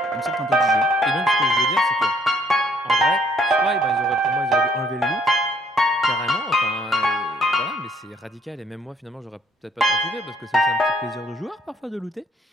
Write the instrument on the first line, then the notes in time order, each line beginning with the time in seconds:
steel pan
0.04 F5
0.12 F5
0.19 F5
0.26 F5
0.33 F5
0.52 D#5 G5
0.61 G5
0.69 G5
0.75 G5
0.82 G5
0.91 G5
1.02 F5 G#5
1.27 G#5 C6
1.34 C6
1.42 C6
1.50 C6
1.57 C6
1.65 C6
1.77 A#5 C#6
2.02 C#6 F6
2.26 C#6 F6
2.50 G#5 C#6
2.90 G#5 C6
3.01 G5 A#5
3.39 F5 G#5
3.51 D#5 G5
3.59 G5
3.66 G5
3.73 G5
3.82 G5
3.90 G5
3.97 G5
4.04 G5
4.12 G5
4.18 G5
4.25 G5
4.32 G5
4.52 D#5 G5
5.02 F5 G#5
5.27 G#5 C6
5.77 A#5 C#6
6.03 C6 F6
6.28 C#6 F6
6.52 C6 D#6
6.92 C#6 F6
7.03 G#5 C#6
7.41 C6 D#6
7.53 C#6 F6
9.81 G#5 C6
10.54 G5 A#5
10.80 D#5 G#5